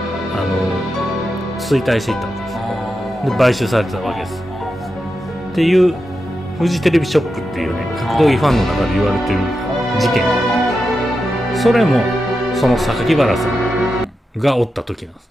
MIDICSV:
0, 0, Header, 1, 14, 480
1, 0, Start_track
1, 0, Key_signature, 2, "minor"
1, 0, Tempo, 1125704
1, 892, Tempo, 1221996
1, 1372, Tempo, 1310044
1, 1373, Time_signature, 4, 2, 24, 8
1, 2812, Tempo, 1255230
1, 3292, Tempo, 1156069
1, 3772, Tempo, 1043478
1, 4732, Tempo, 1008403
1, 5827, End_track
2, 0, Start_track
2, 0, Title_t, "Flute"
2, 0, Program_c, 0, 73
2, 2808, Note_on_c, 0, 76, 65
2, 3299, Note_on_c, 0, 74, 73
2, 3305, Note_off_c, 0, 76, 0
2, 3780, Note_on_c, 0, 83, 99
2, 3787, Note_off_c, 0, 74, 0
2, 4263, Note_on_c, 0, 81, 81
2, 4270, Note_off_c, 0, 83, 0
2, 4507, Note_on_c, 0, 79, 88
2, 4514, Note_off_c, 0, 81, 0
2, 5069, Note_off_c, 0, 79, 0
2, 5221, Note_on_c, 0, 78, 81
2, 5827, Note_off_c, 0, 78, 0
2, 5827, End_track
3, 0, Start_track
3, 0, Title_t, "Violin section"
3, 0, Program_c, 1, 48
3, 0, Note_on_c, 1, 71, 73
3, 877, Note_off_c, 1, 71, 0
3, 889, Note_on_c, 1, 71, 61
3, 1362, Note_off_c, 1, 71, 0
3, 1370, Note_on_c, 1, 66, 54
3, 1845, Note_off_c, 1, 66, 0
3, 1850, Note_on_c, 1, 66, 54
3, 3193, Note_off_c, 1, 66, 0
3, 3294, Note_on_c, 1, 83, 67
3, 3402, Note_off_c, 1, 83, 0
3, 3415, Note_on_c, 1, 78, 58
3, 3535, Note_off_c, 1, 78, 0
3, 3539, Note_on_c, 1, 83, 58
3, 3658, Note_off_c, 1, 83, 0
3, 3667, Note_on_c, 1, 78, 49
3, 3780, Note_off_c, 1, 78, 0
3, 3783, Note_on_c, 1, 83, 61
3, 3895, Note_off_c, 1, 83, 0
3, 3910, Note_on_c, 1, 78, 58
3, 4026, Note_off_c, 1, 78, 0
3, 4029, Note_on_c, 1, 83, 56
3, 4144, Note_off_c, 1, 83, 0
3, 4147, Note_on_c, 1, 78, 58
3, 4263, Note_off_c, 1, 78, 0
3, 4266, Note_on_c, 1, 83, 65
3, 4374, Note_off_c, 1, 83, 0
3, 4386, Note_on_c, 1, 78, 56
3, 4501, Note_off_c, 1, 78, 0
3, 4507, Note_on_c, 1, 83, 62
3, 4620, Note_off_c, 1, 83, 0
3, 4623, Note_on_c, 1, 78, 57
3, 4736, Note_on_c, 1, 83, 53
3, 4737, Note_off_c, 1, 78, 0
3, 4848, Note_off_c, 1, 83, 0
3, 4856, Note_on_c, 1, 78, 55
3, 4977, Note_off_c, 1, 78, 0
3, 4979, Note_on_c, 1, 83, 60
3, 5100, Note_off_c, 1, 83, 0
3, 5102, Note_on_c, 1, 78, 61
3, 5221, Note_off_c, 1, 78, 0
3, 5221, Note_on_c, 1, 82, 64
3, 5332, Note_off_c, 1, 82, 0
3, 5347, Note_on_c, 1, 78, 57
3, 5463, Note_off_c, 1, 78, 0
3, 5464, Note_on_c, 1, 82, 58
3, 5580, Note_off_c, 1, 82, 0
3, 5584, Note_on_c, 1, 78, 50
3, 5696, Note_on_c, 1, 82, 59
3, 5699, Note_off_c, 1, 78, 0
3, 5805, Note_off_c, 1, 82, 0
3, 5827, End_track
4, 0, Start_track
4, 0, Title_t, "Oboe"
4, 0, Program_c, 2, 68
4, 3292, Note_on_c, 2, 78, 82
4, 5200, Note_off_c, 2, 78, 0
4, 5216, Note_on_c, 2, 76, 74
4, 5827, Note_off_c, 2, 76, 0
4, 5827, End_track
5, 0, Start_track
5, 0, Title_t, "Clarinet"
5, 0, Program_c, 3, 71
5, 3298, Note_on_c, 3, 74, 78
5, 5698, Note_on_c, 3, 73, 83
5, 5706, Note_off_c, 3, 74, 0
5, 5827, Note_off_c, 3, 73, 0
5, 5827, End_track
6, 0, Start_track
6, 0, Title_t, "Violin section"
6, 0, Program_c, 4, 48
6, 0, Note_on_c, 4, 64, 80
6, 876, Note_off_c, 4, 64, 0
6, 889, Note_on_c, 4, 64, 63
6, 1121, Note_off_c, 4, 64, 0
6, 1129, Note_on_c, 4, 62, 53
6, 1369, Note_on_c, 4, 61, 60
6, 1374, Note_off_c, 4, 62, 0
6, 1846, Note_off_c, 4, 61, 0
6, 1850, Note_on_c, 4, 61, 59
6, 3193, Note_off_c, 4, 61, 0
6, 3288, Note_on_c, 4, 74, 63
6, 3290, Note_on_c, 4, 71, 64
6, 3399, Note_off_c, 4, 74, 0
6, 3400, Note_off_c, 4, 71, 0
6, 3412, Note_on_c, 4, 71, 55
6, 3412, Note_on_c, 4, 74, 61
6, 3527, Note_off_c, 4, 74, 0
6, 3528, Note_off_c, 4, 71, 0
6, 3532, Note_on_c, 4, 74, 59
6, 3533, Note_on_c, 4, 71, 57
6, 3651, Note_off_c, 4, 71, 0
6, 3652, Note_off_c, 4, 74, 0
6, 3656, Note_on_c, 4, 71, 55
6, 3657, Note_on_c, 4, 74, 57
6, 3765, Note_off_c, 4, 71, 0
6, 3767, Note_off_c, 4, 74, 0
6, 3770, Note_on_c, 4, 71, 57
6, 3772, Note_on_c, 4, 74, 56
6, 3888, Note_off_c, 4, 71, 0
6, 3889, Note_off_c, 4, 74, 0
6, 3897, Note_on_c, 4, 71, 54
6, 3898, Note_on_c, 4, 74, 52
6, 4014, Note_off_c, 4, 71, 0
6, 4016, Note_off_c, 4, 74, 0
6, 4019, Note_on_c, 4, 71, 63
6, 4021, Note_on_c, 4, 74, 58
6, 4133, Note_off_c, 4, 74, 0
6, 4134, Note_off_c, 4, 71, 0
6, 4139, Note_on_c, 4, 74, 58
6, 4140, Note_on_c, 4, 71, 55
6, 4254, Note_off_c, 4, 71, 0
6, 4254, Note_off_c, 4, 74, 0
6, 4260, Note_on_c, 4, 71, 62
6, 4260, Note_on_c, 4, 74, 63
6, 4370, Note_off_c, 4, 71, 0
6, 4370, Note_off_c, 4, 74, 0
6, 4380, Note_on_c, 4, 71, 55
6, 4381, Note_on_c, 4, 74, 55
6, 4491, Note_off_c, 4, 74, 0
6, 4492, Note_off_c, 4, 71, 0
6, 4497, Note_on_c, 4, 74, 57
6, 4498, Note_on_c, 4, 71, 59
6, 4612, Note_off_c, 4, 71, 0
6, 4613, Note_off_c, 4, 74, 0
6, 4618, Note_on_c, 4, 71, 55
6, 4619, Note_on_c, 4, 74, 55
6, 4728, Note_off_c, 4, 71, 0
6, 4728, Note_off_c, 4, 74, 0
6, 4733, Note_on_c, 4, 74, 60
6, 4734, Note_on_c, 4, 71, 54
6, 4846, Note_off_c, 4, 74, 0
6, 4847, Note_off_c, 4, 71, 0
6, 4856, Note_on_c, 4, 71, 57
6, 4859, Note_on_c, 4, 74, 58
6, 4971, Note_off_c, 4, 71, 0
6, 4971, Note_off_c, 4, 74, 0
6, 4976, Note_on_c, 4, 74, 60
6, 4977, Note_on_c, 4, 71, 59
6, 5092, Note_off_c, 4, 74, 0
6, 5093, Note_off_c, 4, 71, 0
6, 5098, Note_on_c, 4, 74, 57
6, 5099, Note_on_c, 4, 71, 58
6, 5219, Note_off_c, 4, 74, 0
6, 5220, Note_off_c, 4, 71, 0
6, 5221, Note_on_c, 4, 76, 61
6, 5222, Note_on_c, 4, 70, 66
6, 5332, Note_off_c, 4, 76, 0
6, 5333, Note_off_c, 4, 70, 0
6, 5339, Note_on_c, 4, 73, 58
6, 5339, Note_on_c, 4, 78, 58
6, 5456, Note_on_c, 4, 70, 53
6, 5457, Note_on_c, 4, 76, 55
6, 5459, Note_off_c, 4, 73, 0
6, 5459, Note_off_c, 4, 78, 0
6, 5577, Note_off_c, 4, 70, 0
6, 5577, Note_off_c, 4, 76, 0
6, 5579, Note_on_c, 4, 73, 58
6, 5579, Note_on_c, 4, 78, 57
6, 5694, Note_on_c, 4, 70, 58
6, 5697, Note_off_c, 4, 73, 0
6, 5697, Note_off_c, 4, 78, 0
6, 5697, Note_on_c, 4, 76, 57
6, 5804, Note_off_c, 4, 70, 0
6, 5806, Note_off_c, 4, 76, 0
6, 5827, End_track
7, 0, Start_track
7, 0, Title_t, "Grand piano"
7, 0, Program_c, 5, 0
7, 0, Control_c, 5, 64, 127
7, 0, Note_on_c, 5, 40, 82
7, 0, Note_on_c, 5, 55, 59
7, 0, Note_on_c, 5, 64, 60
7, 0, Note_on_c, 5, 67, 58
7, 0, Note_on_c, 5, 71, 65
7, 0, Note_on_c, 5, 74, 69
7, 0, Note_on_c, 5, 76, 75
7, 0, Note_on_c, 5, 83, 77
7, 0, Note_on_c, 5, 86, 93
7, 0, Note_on_c, 5, 88, 94
7, 57, Note_off_c, 5, 76, 0
7, 57, Note_on_c, 5, 76, 62
7, 125, Note_off_c, 5, 71, 0
7, 180, Note_on_c, 5, 71, 60
7, 246, Note_off_c, 5, 76, 0
7, 298, Note_off_c, 5, 67, 0
7, 298, Note_on_c, 5, 67, 62
7, 367, Note_off_c, 5, 71, 0
7, 390, Note_off_c, 5, 86, 0
7, 393, Note_off_c, 5, 74, 0
7, 397, Note_off_c, 5, 40, 0
7, 402, Note_on_c, 5, 85, 99
7, 408, Note_on_c, 5, 73, 68
7, 414, Note_on_c, 5, 47, 57
7, 485, Note_off_c, 5, 67, 0
7, 535, Note_off_c, 5, 55, 0
7, 535, Note_on_c, 5, 55, 51
7, 603, Note_off_c, 5, 47, 0
7, 653, Note_off_c, 5, 64, 0
7, 653, Note_on_c, 5, 64, 63
7, 724, Note_off_c, 5, 55, 0
7, 771, Note_on_c, 5, 67, 56
7, 845, Note_off_c, 5, 64, 0
7, 871, Note_off_c, 5, 85, 0
7, 874, Note_off_c, 5, 73, 0
7, 889, Note_off_c, 5, 83, 0
7, 889, Note_on_c, 5, 83, 85
7, 890, Note_on_c, 5, 71, 64
7, 893, Note_on_c, 5, 79, 60
7, 962, Note_off_c, 5, 67, 0
7, 1008, Note_on_c, 5, 76, 54
7, 1078, Note_off_c, 5, 71, 0
7, 1128, Note_on_c, 5, 71, 47
7, 1199, Note_off_c, 5, 76, 0
7, 1247, Note_on_c, 5, 67, 49
7, 1324, Note_off_c, 5, 71, 0
7, 1355, Note_off_c, 5, 83, 0
7, 1358, Note_off_c, 5, 79, 0
7, 1363, Note_on_c, 5, 83, 75
7, 1368, Note_on_c, 5, 78, 59
7, 1370, Note_on_c, 5, 71, 55
7, 1372, Note_off_c, 5, 67, 0
7, 1373, Note_on_c, 5, 42, 63
7, 1382, Control_c, 5, 64, 0
7, 1383, Note_off_c, 5, 88, 0
7, 1443, Control_c, 5, 64, 127
7, 1488, Note_on_c, 5, 54, 48
7, 1607, Note_on_c, 5, 61, 48
7, 1678, Note_off_c, 5, 54, 0
7, 1730, Note_on_c, 5, 66, 46
7, 1799, Note_off_c, 5, 61, 0
7, 1830, Note_off_c, 5, 83, 0
7, 1832, Note_off_c, 5, 78, 0
7, 1833, Note_off_c, 5, 71, 0
7, 1844, Note_on_c, 5, 82, 53
7, 1848, Note_on_c, 5, 70, 43
7, 1851, Note_on_c, 5, 78, 36
7, 1924, Note_off_c, 5, 66, 0
7, 1973, Note_on_c, 5, 73, 49
7, 2045, Note_off_c, 5, 70, 0
7, 2093, Note_on_c, 5, 70, 43
7, 2168, Note_off_c, 5, 73, 0
7, 2219, Note_on_c, 5, 66, 49
7, 2288, Note_off_c, 5, 70, 0
7, 2322, Note_off_c, 5, 42, 0
7, 2332, Note_on_c, 5, 49, 42
7, 2410, Note_off_c, 5, 66, 0
7, 2455, Note_on_c, 5, 54, 40
7, 2526, Note_off_c, 5, 49, 0
7, 2576, Note_on_c, 5, 61, 51
7, 2646, Note_off_c, 5, 54, 0
7, 2698, Note_on_c, 5, 66, 52
7, 2765, Note_off_c, 5, 61, 0
7, 2796, Note_off_c, 5, 82, 0
7, 2799, Note_off_c, 5, 78, 0
7, 2815, Note_on_c, 5, 70, 55
7, 2889, Note_off_c, 5, 66, 0
7, 2938, Note_on_c, 5, 73, 53
7, 3013, Note_off_c, 5, 70, 0
7, 3062, Note_on_c, 5, 70, 51
7, 3136, Note_off_c, 5, 73, 0
7, 3182, Note_on_c, 5, 66, 50
7, 3249, Note_off_c, 5, 70, 0
7, 3292, Note_off_c, 5, 66, 0
7, 3292, Note_on_c, 5, 35, 81
7, 3301, Control_c, 5, 64, 0
7, 3382, Control_c, 5, 64, 127
7, 3409, Note_on_c, 5, 62, 67
7, 3528, Note_on_c, 5, 54, 68
7, 3606, Note_off_c, 5, 62, 0
7, 3655, Note_on_c, 5, 59, 60
7, 3724, Note_off_c, 5, 54, 0
7, 3778, Note_on_c, 5, 54, 58
7, 3849, Note_off_c, 5, 59, 0
7, 3904, Note_on_c, 5, 62, 55
7, 3974, Note_off_c, 5, 54, 0
7, 4028, Note_on_c, 5, 54, 55
7, 4094, Note_off_c, 5, 62, 0
7, 4142, Note_on_c, 5, 59, 54
7, 4215, Note_off_c, 5, 54, 0
7, 4240, Note_off_c, 5, 35, 0
7, 4255, Note_on_c, 5, 42, 57
7, 4332, Note_off_c, 5, 59, 0
7, 4376, Note_on_c, 5, 62, 57
7, 4448, Note_off_c, 5, 42, 0
7, 4492, Note_on_c, 5, 54, 61
7, 4567, Note_off_c, 5, 62, 0
7, 4618, Note_on_c, 5, 59, 62
7, 4684, Note_off_c, 5, 54, 0
7, 4728, Note_on_c, 5, 54, 57
7, 4807, Note_off_c, 5, 59, 0
7, 4853, Note_on_c, 5, 62, 61
7, 4925, Note_off_c, 5, 54, 0
7, 4981, Note_on_c, 5, 54, 51
7, 5049, Note_off_c, 5, 62, 0
7, 5099, Note_on_c, 5, 59, 61
7, 5173, Note_off_c, 5, 54, 0
7, 5214, Note_on_c, 5, 34, 85
7, 5220, Note_off_c, 5, 59, 0
7, 5228, Control_c, 5, 64, 0
7, 5302, Control_c, 5, 64, 127
7, 5339, Note_on_c, 5, 64, 57
7, 5455, Note_on_c, 5, 54, 57
7, 5530, Note_off_c, 5, 64, 0
7, 5582, Note_on_c, 5, 61, 49
7, 5647, Note_off_c, 5, 54, 0
7, 5699, Note_on_c, 5, 54, 61
7, 5769, Note_off_c, 5, 61, 0
7, 5827, Note_off_c, 5, 34, 0
7, 5827, Note_off_c, 5, 54, 0
7, 5827, End_track
8, 0, Start_track
8, 0, Title_t, "Viola section"
8, 0, Program_c, 6, 48
8, 0, Note_on_c, 6, 55, 79
8, 875, Note_off_c, 6, 55, 0
8, 892, Note_on_c, 6, 55, 67
8, 1363, Note_off_c, 6, 55, 0
8, 1373, Note_on_c, 6, 54, 56
8, 1844, Note_off_c, 6, 54, 0
8, 1848, Note_on_c, 6, 54, 52
8, 2798, Note_off_c, 6, 54, 0
8, 2816, Note_on_c, 6, 64, 86
8, 3279, Note_off_c, 6, 64, 0
8, 3294, Note_on_c, 6, 62, 84
8, 3773, Note_on_c, 6, 71, 115
8, 3774, Note_off_c, 6, 62, 0
8, 4249, Note_off_c, 6, 71, 0
8, 4257, Note_on_c, 6, 69, 98
8, 4496, Note_off_c, 6, 69, 0
8, 4500, Note_on_c, 6, 67, 96
8, 5206, Note_off_c, 6, 67, 0
8, 5221, Note_on_c, 6, 66, 106
8, 5827, Note_off_c, 6, 66, 0
8, 5827, End_track
9, 0, Start_track
9, 0, Title_t, "Trumpet"
9, 0, Program_c, 7, 56
9, 2814, Note_on_c, 7, 55, 76
9, 3294, Note_on_c, 7, 54, 79
9, 3301, Note_off_c, 7, 55, 0
9, 3775, Note_on_c, 7, 62, 93
9, 3782, Note_off_c, 7, 54, 0
9, 4263, Note_on_c, 7, 61, 81
9, 4269, Note_off_c, 7, 62, 0
9, 4495, Note_off_c, 7, 61, 0
9, 4498, Note_on_c, 7, 59, 77
9, 5205, Note_off_c, 7, 59, 0
9, 5218, Note_on_c, 7, 58, 98
9, 5827, Note_off_c, 7, 58, 0
9, 5827, End_track
10, 0, Start_track
10, 0, Title_t, "French horn section"
10, 0, Program_c, 8, 60
10, 3288, Note_on_c, 8, 54, 68
10, 3290, Note_on_c, 8, 59, 69
10, 3754, Note_off_c, 8, 54, 0
10, 3755, Note_off_c, 8, 59, 0
10, 3781, Note_on_c, 8, 59, 69
10, 3782, Note_on_c, 8, 54, 64
10, 5205, Note_off_c, 8, 54, 0
10, 5205, Note_off_c, 8, 59, 0
10, 5226, Note_on_c, 8, 61, 68
10, 5228, Note_on_c, 8, 52, 66
10, 5827, Note_off_c, 8, 52, 0
10, 5827, Note_off_c, 8, 61, 0
10, 5827, End_track
11, 0, Start_track
11, 0, Title_t, "Cello section"
11, 0, Program_c, 10, 48
11, 0, Note_on_c, 10, 40, 75
11, 875, Note_off_c, 10, 40, 0
11, 896, Note_on_c, 10, 43, 58
11, 1373, Note_on_c, 10, 42, 52
11, 1374, Note_off_c, 10, 43, 0
11, 1792, Note_off_c, 10, 42, 0
11, 1848, Note_on_c, 10, 43, 62
11, 2321, Note_off_c, 10, 43, 0
11, 2337, Note_on_c, 10, 42, 57
11, 2812, Note_on_c, 10, 40, 54
11, 2813, Note_off_c, 10, 42, 0
11, 3292, Note_off_c, 10, 40, 0
11, 3295, Note_on_c, 10, 47, 80
11, 5202, Note_off_c, 10, 47, 0
11, 5219, Note_on_c, 10, 46, 70
11, 5827, Note_off_c, 10, 46, 0
11, 5827, End_track
12, 0, Start_track
12, 0, Title_t, "Timpani"
12, 0, Program_c, 11, 47
12, 1372, Note_on_c, 11, 42, 33
12, 1403, Note_off_c, 11, 42, 0
12, 1407, Note_on_c, 11, 42, 34
12, 1438, Note_off_c, 11, 42, 0
12, 1476, Note_on_c, 11, 42, 35
12, 1506, Note_off_c, 11, 42, 0
12, 1510, Note_on_c, 11, 42, 35
12, 1538, Note_off_c, 11, 42, 0
12, 1543, Note_on_c, 11, 42, 36
12, 1574, Note_off_c, 11, 42, 0
12, 1578, Note_on_c, 11, 42, 38
12, 1607, Note_off_c, 11, 42, 0
12, 1612, Note_on_c, 11, 42, 37
12, 1643, Note_off_c, 11, 42, 0
12, 1647, Note_on_c, 11, 42, 36
12, 1679, Note_off_c, 11, 42, 0
12, 1684, Note_on_c, 11, 42, 34
12, 1715, Note_off_c, 11, 42, 0
12, 1719, Note_on_c, 11, 42, 34
12, 1750, Note_off_c, 11, 42, 0
12, 1754, Note_on_c, 11, 42, 43
12, 1783, Note_off_c, 11, 42, 0
12, 1787, Note_on_c, 11, 42, 40
12, 1819, Note_off_c, 11, 42, 0
12, 1823, Note_on_c, 11, 42, 43
12, 1852, Note_off_c, 11, 42, 0
12, 1857, Note_on_c, 11, 42, 43
12, 1890, Note_off_c, 11, 42, 0
12, 1894, Note_on_c, 11, 42, 43
12, 1925, Note_off_c, 11, 42, 0
12, 1929, Note_on_c, 11, 42, 42
12, 1956, Note_off_c, 11, 42, 0
12, 1961, Note_on_c, 11, 42, 46
12, 1994, Note_off_c, 11, 42, 0
12, 1998, Note_on_c, 11, 42, 42
12, 2028, Note_off_c, 11, 42, 0
12, 2032, Note_on_c, 11, 42, 49
12, 2065, Note_off_c, 11, 42, 0
12, 2069, Note_on_c, 11, 42, 42
12, 2101, Note_off_c, 11, 42, 0
12, 2106, Note_on_c, 11, 42, 45
12, 2135, Note_off_c, 11, 42, 0
12, 2139, Note_on_c, 11, 42, 45
12, 2173, Note_off_c, 11, 42, 0
12, 2178, Note_on_c, 11, 42, 48
12, 2207, Note_off_c, 11, 42, 0
12, 2212, Note_on_c, 11, 42, 52
12, 2242, Note_off_c, 11, 42, 0
12, 2247, Note_on_c, 11, 42, 46
12, 2279, Note_off_c, 11, 42, 0
12, 2283, Note_on_c, 11, 42, 54
12, 2311, Note_off_c, 11, 42, 0
12, 2316, Note_on_c, 11, 42, 52
12, 2348, Note_off_c, 11, 42, 0
12, 2352, Note_on_c, 11, 42, 55
12, 2382, Note_off_c, 11, 42, 0
12, 2387, Note_on_c, 11, 42, 60
12, 2419, Note_off_c, 11, 42, 0
12, 2423, Note_on_c, 11, 42, 60
12, 2452, Note_off_c, 11, 42, 0
12, 2456, Note_on_c, 11, 42, 57
12, 2487, Note_off_c, 11, 42, 0
12, 2491, Note_on_c, 11, 42, 59
12, 2521, Note_off_c, 11, 42, 0
12, 2525, Note_on_c, 11, 42, 68
12, 2555, Note_off_c, 11, 42, 0
12, 2559, Note_on_c, 11, 42, 64
12, 2591, Note_off_c, 11, 42, 0
12, 2596, Note_on_c, 11, 42, 64
12, 2627, Note_off_c, 11, 42, 0
12, 2633, Note_on_c, 11, 42, 68
12, 2659, Note_off_c, 11, 42, 0
12, 2664, Note_on_c, 11, 42, 71
12, 2695, Note_off_c, 11, 42, 0
12, 2700, Note_on_c, 11, 42, 68
12, 2729, Note_off_c, 11, 42, 0
12, 2733, Note_on_c, 11, 42, 61
12, 2762, Note_off_c, 11, 42, 0
12, 2767, Note_on_c, 11, 42, 68
12, 2795, Note_off_c, 11, 42, 0
12, 2800, Note_on_c, 11, 42, 71
12, 2832, Note_off_c, 11, 42, 0
12, 2837, Note_on_c, 11, 42, 74
12, 2870, Note_off_c, 11, 42, 0
12, 2875, Note_on_c, 11, 42, 76
12, 2905, Note_off_c, 11, 42, 0
12, 2910, Note_on_c, 11, 42, 80
12, 2942, Note_off_c, 11, 42, 0
12, 2948, Note_on_c, 11, 42, 83
12, 2980, Note_off_c, 11, 42, 0
12, 2984, Note_on_c, 11, 42, 76
12, 3016, Note_off_c, 11, 42, 0
12, 3022, Note_on_c, 11, 42, 85
12, 3049, Note_off_c, 11, 42, 0
12, 3053, Note_on_c, 11, 42, 86
12, 3084, Note_off_c, 11, 42, 0
12, 3089, Note_on_c, 11, 42, 81
12, 3119, Note_off_c, 11, 42, 0
12, 3123, Note_on_c, 11, 42, 89
12, 3155, Note_off_c, 11, 42, 0
12, 3161, Note_on_c, 11, 42, 94
12, 3188, Note_off_c, 11, 42, 0
12, 3193, Note_on_c, 11, 42, 92
12, 3221, Note_off_c, 11, 42, 0
12, 3226, Note_on_c, 11, 42, 92
12, 3252, Note_off_c, 11, 42, 0
12, 3256, Note_on_c, 11, 42, 86
12, 3285, Note_off_c, 11, 42, 0
12, 3294, Note_on_c, 11, 47, 96
12, 4002, Note_off_c, 11, 47, 0
12, 5827, End_track
13, 0, Start_track
13, 0, Title_t, "Double bass section"
13, 0, Program_c, 12, 48
13, 0, Note_on_c, 12, 28, 86
13, 875, Note_off_c, 12, 28, 0
13, 891, Note_on_c, 12, 31, 62
13, 1372, Note_off_c, 12, 31, 0
13, 1372, Note_on_c, 12, 30, 56
13, 3192, Note_off_c, 12, 30, 0
13, 3293, Note_on_c, 12, 35, 74
13, 5201, Note_off_c, 12, 35, 0
13, 5220, Note_on_c, 12, 34, 68
13, 5827, Note_off_c, 12, 34, 0
13, 5827, End_track
14, 0, Start_track
14, 0, Title_t, "Drums"
14, 3292, Note_on_c, 9, 35, 88
14, 3292, Note_on_c, 9, 49, 79
14, 3334, Note_off_c, 9, 35, 0
14, 3334, Note_off_c, 9, 49, 0
14, 5827, End_track
0, 0, End_of_file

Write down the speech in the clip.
あの、衰退していったわけです。あで、買収されてたわけです。っていう、フジテレビショックっていうね、格闘技ファンの中で言われてる、事件があったんんそれも、その榊原さんがおった時なんです。